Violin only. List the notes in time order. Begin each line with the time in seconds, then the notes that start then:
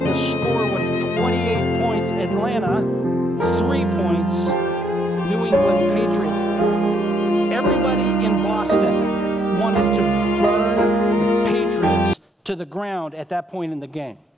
0.05 D#5
1.16 F5
4.49 G4
4.84 G#4
5.19 G4
5.54 F4
5.89 G#4
6.23 G4
6.58 F4
8.70 F4
9.04 D#4
9.40 G4
9.74 F4
10.77 G#4
11.11 A#4
11.47 G#4
11.83 G4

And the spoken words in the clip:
The score was 28 points. Atlanta, three points. New England Patriots. Everybody in Boston wanted to burn the Patriots to the ground at that point in the game,